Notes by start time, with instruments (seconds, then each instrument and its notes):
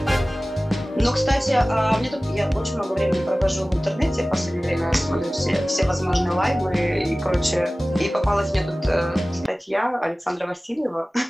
Already playing: picked electric bass G#1, clean electric guitar G3 C4 D#4, synth keys C4 D#4 G4 A#4, soft synth lead D5
0.11 clean electric guitar G#2 D#3 G3 C4 D#4, soft synth lead D#5, closed hi-hat
0.26 closed hi-hat
0.39 clean electric guitar G3 C4 D#4, closed hi-hat
0.56 picked electric bass G#1, closed hi-hat
0.70 clean electric guitar D#3 G3 C4 D#4, soft synth lead D#5, snare
0.86 soft synth lead D5
1.00 picked electric bass G#1, clean electric guitar G3 C4 D#4, kick, closed hi-hat
1.15 soft synth lead C5, closed hi-hat
1.30 clean electric guitar G#2 D#3 G3 C4 D#4, kick, closed hi-hat
1.46 picked electric bass G#2, snare, closed hi-hat
1.60 picked electric bass G#2, synth keys C4 D#4 G4 A#4, clean electric guitar C4 D#4, kick, closed hi-hat
1.64 clean electric guitar G3
1.76 picked electric bass G#1, closed hi-hat
1.90 picked electric bass A#1, clean electric guitar D#3 G3 C4 D#4, snare
2.06 closed hi-hat
2.21 picked electric bass G#1, clean electric guitar G3 C4 D#4, soft synth lead D#5, closed hi-hat
2.37 picked electric bass G1, closed hi-hat
2.50 picked electric bass D#2, clean electric guitar D#3 G3 C4 F4, synth keys C4 F4 G4 A4, kick, closed hi-hat
2.59 synth keys A#4
2.82 clean electric guitar G3 C4 F4, closed hi-hat
2.97 picked electric bass D#2, soft synth lead C5, closed hi-hat
3.12 clean electric guitar D#3 G3 C4 F4, snare
3.28 closed hi-hat
3.42 picked electric bass D#2, clean electric guitar G3 C4 F4, soft synth lead D5, kick, closed hi-hat
3.58 closed hi-hat
3.72 picked electric bass D#3, clean electric guitar D#3 G3 C4, soft synth lead D#5, kick, closed hi-hat
3.76 clean electric guitar F4
3.87 closed hi-hat
4.02 picked electric bass D#2, synth keys C4 F4 G4 A#4, clean electric guitar C4 F4, kick, closed hi-hat
4.06 clean electric guitar G3
4.18 closed hi-hat
4.32 picked electric bass F2, clean electric guitar D#3 G3 C4, snare
4.36 clean electric guitar F4
4.47 closed hi-hat
4.63 picked electric bass F1, clean electric guitar G3 C4 F4, soft synth lead D#5, closed hi-hat
4.77 closed hi-hat
4.92 picked electric bass F#1, clean electric guitar F#3 G#3 D#4 F#4, synth keys C#4 D#4 G#4 A4, kick, closed hi-hat
4.96 clean electric guitar A#4
5.01 synth keys A#4
5.23 clean electric guitar D#4 F#4 A#4, closed hi-hat
5.38 picked electric bass F#1, soft synth lead C5, closed hi-hat
5.52 clean electric guitar G#3 D#4 F#4 A#4, soft synth lead C#5, snare
5.69 closed hi-hat
5.82 picked electric bass F#1, clean electric guitar D#4 F#4 A#4, kick, closed hi-hat
5.99 soft synth lead F#5, closed hi-hat
6.13 picked electric bass F#2, clean electric guitar F#3 G#3 D#4 F#4 A#4, kick, closed hi-hat
6.29 snare
6.43 picked electric bass F#1, synth keys C#4 D#4 G#4 A#4, clean electric guitar D#4 F#4 A#4, closed hi-hat
6.59 closed hi-hat
6.72 picked electric bass G#1, clean electric guitar G#3 D#4 F#4 A#4, snare
7.04 picked electric bass D2, clean electric guitar D#4 F#4 A#4, soft synth lead D#5, closed hi-hat
7.19 closed hi-hat
7.32 picked electric bass D#2, clean electric guitar D#3 G3 C4 F4, synth keys C4 F4 G4 A#4, kick, closed hi-hat
7.50 closed hi-hat
7.64 clean electric guitar G3 C4 F4, closed hi-hat
7.80 picked electric bass D#2, soft synth lead C5, closed hi-hat
7.93 clean electric guitar D#3 G3 C4 F4, snare
8.23 picked electric bass D#2, clean electric guitar G3 C4 F4, soft synth lead D5, kick, closed hi-hat
8.40 closed hi-hat
8.54 clean electric guitar D#3 G3 C4 F4, picked electric bass D#3, soft synth lead D#5, kick, closed hi-hat
8.71 closed hi-hat
8.83 picked electric bass D#2, clean electric guitar G3 C4 F4, synth keys C4 F4 G4 A#4, kick, closed hi-hat
9.01 closed hi-hat
9.14 picked electric bass F2, clean electric guitar D#3 G3 C4 F4, snare
9.30 closed hi-hat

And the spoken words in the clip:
Ну, кстати, а, мне тут я очень много времени провожу в интернете в последнее время, смотрю все, все возможные лайвы и прочее. Так. И попалась мне тут э, статья Александра Васильева,